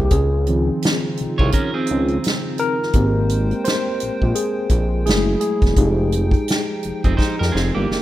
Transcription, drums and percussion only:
0.10 kick, closed hi-hat
0.47 closed hi-hat
0.82 snare, closed hi-hat
1.17 closed hi-hat
1.39 kick
1.52 kick, closed hi-hat
1.87 closed hi-hat
2.08 closed hi-hat
2.24 snare, closed hi-hat
2.58 closed hi-hat
2.83 snare
2.93 kick, closed hi-hat
3.29 closed hi-hat
3.51 closed hi-hat
3.65 snare, closed hi-hat
4.00 closed hi-hat
4.22 kick
4.35 closed hi-hat
4.69 kick, closed hi-hat
5.06 snare, closed hi-hat
5.41 closed hi-hat
5.62 kick, snare, closed hi-hat
5.76 kick, closed hi-hat
6.12 closed hi-hat
6.31 kick, closed hi-hat
6.48 snare, closed hi-hat
6.83 closed hi-hat
7.04 kick, closed hi-hat
7.19 kick, snare
7.42 snare
7.56 snare
7.91 snare

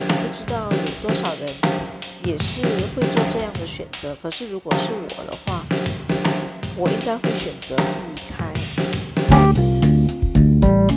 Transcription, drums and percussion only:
0.09 snare, closed hi-hat, darbuka tek
0.48 kick, closed hi-hat
0.71 snare
0.86 closed hi-hat
1.09 snare
1.25 closed hi-hat
1.47 closed hi-hat
1.63 snare, closed hi-hat, darbuka tek
2.02 closed hi-hat
2.24 kick
2.40 kick, open hi-hat
2.64 snare
2.79 kick, closed hi-hat
3.02 snare
3.17 snare, closed hi-hat, darbuka tek
3.39 closed hi-hat
3.55 kick, closed hi-hat
3.93 closed hi-hat
4.32 closed hi-hat
4.71 snare, closed hi-hat, darbuka tek
5.10 closed hi-hat
5.32 closed hi-hat
5.47 kick, closed hi-hat
5.71 snare
5.86 kick, closed hi-hat
6.09 snare
6.25 snare, closed hi-hat, darbuka tek
6.63 kick, closed hi-hat
6.86 snare
7.01 closed hi-hat
7.24 snare
7.40 closed hi-hat
7.62 closed hi-hat
7.78 snare, closed hi-hat, darbuka tek
8.17 closed hi-hat
8.39 kick
8.55 kick, open hi-hat
8.78 snare
8.93 kick, closed hi-hat
9.17 snare
9.32 snare, closed hi-hat, darbuka tek

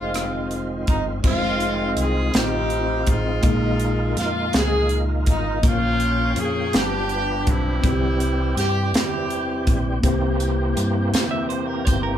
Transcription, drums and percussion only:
0.14 cross-stick, closed hi-hat
0.51 closed hi-hat
0.87 kick, closed hi-hat
1.24 kick, crash
1.60 closed hi-hat
1.97 closed hi-hat
2.34 snare, closed hi-hat
2.70 closed hi-hat
3.07 kick, closed hi-hat
3.43 kick, closed hi-hat
3.80 closed hi-hat
4.17 snare, closed hi-hat
4.53 snare, closed hi-hat
4.89 closed hi-hat
5.26 kick, closed hi-hat
5.63 kick, closed hi-hat
6.00 closed hi-hat
6.36 closed hi-hat
6.73 snare, closed hi-hat
7.09 closed hi-hat
7.47 kick, closed hi-hat
7.84 kick, closed hi-hat
8.20 closed hi-hat
8.57 snare, closed hi-hat
8.94 snare, closed hi-hat
9.30 closed hi-hat
9.67 kick, closed hi-hat
10.03 kick, closed hi-hat
10.40 closed hi-hat, tambourine
10.77 closed hi-hat, tambourine
11.14 snare, closed hi-hat, tambourine
11.50 closed hi-hat
11.87 kick, closed hi-hat, tambourine

